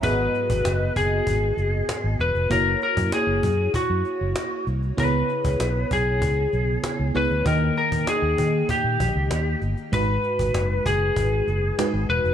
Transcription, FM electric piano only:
<<
  \new Staff \with { instrumentName = "FM electric piano" } { \time 4/4 \key gis \minor \tempo 4 = 97 << { <cis'' fis''>16 r2. r8. | r1 | r1 | r1 |
r1 | } \\ { <b fis' gis' dis''>1 | <ais e' fis' cis''>1 | <b e' gis' cis''>2.~ <b e' gis' cis''>8 <b e' gis' cis''>8 | <ais dis' dis'' g''>1 |
<gis dis' fis' b'>2. <gis dis' fis' b'>4 | } >> }
  \new Staff \with { instrumentName = "FM electric piano" } { \clef bass \time 4/4 \key gis \minor gis,4. r2 r8 | r1 | cis4. r2 r8 | dis4. r2 r8 |
gis,4. r2 r8 | }
>>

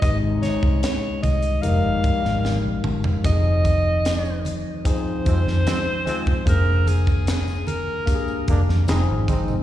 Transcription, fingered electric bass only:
\new Staff \with { instrumentName = "Fingered electric bass" } { \clef bass \time 4/4 \key f \minor \tempo 4 = 75 aes,,8 r16 c,16 r8 c,8 f,,16 g,,16 r16 aes,,8 bes,,16 g,,8 | f,,4.~ f,,16 r8. f,16 f,16 r4 | f,,4.~ f,,16 r8. f,,16 f,16 f,,16 aes,,16 g,,8 | }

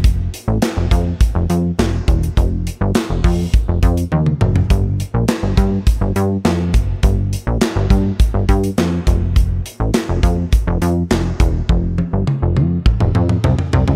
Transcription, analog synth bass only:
\new Staff \with { instrumentName = "Analog synth bass" } { \clef bass \time 4/4 \key g \minor \tempo 4 = 103 f,,8. a,,16 r16 f,,16 f,8 r16 f,,16 f,8 f,,8 e,,8 | f,,8. g,,16 r16 f,,16 f,8 r16 f,,16 f,8 ees,8 fis,,8 | g,,8. bes,,16 r16 g,,16 g,8 r16 g,,16 g,8 f,8 fis,,8 | g,,8. bes,,16 r16 g,,16 g,8 r16 g,,16 g,8 f,8 f,,8~ |
f,,8. a,,16 r16 f,,16 f,8 r16 f,,16 f,8 f,,8 e,,8 | f,,8. g,,16 r16 f,,16 f,8 r16 f,,16 f,8 c,16 r16 c,16 cis,16 | }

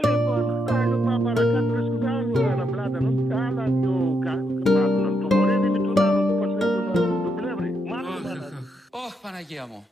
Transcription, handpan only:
<<
  \new Staff \with { instrumentName = "Handpan" } { \time 7/8 \key bes \major \tempo 4 = 91 d'8 f'8 bes16 f'16 bes16 f'8 d'16 bes'8 bes8 | g'16 c'16 g'16 c'8 g'16 c'16 g'16 c'16 g'16 c'8 g'16 c'16 | d'8 g'8 d'16 bes'16 d'16 g'8 d'16 bes'8 bes8 | f'16 c'16 g'16 c'8 g'16 c'16 g'16 c'16 g'16 c'8 g'16 c'16 | }
  \new Staff \with { instrumentName = "Handpan" } { \clef bass \time 7/8 \key bes \major bes,4 bes,4 bes,4. | c4 c4 c4. | g4 g4 g4. | f4 f4 f4. | }
>>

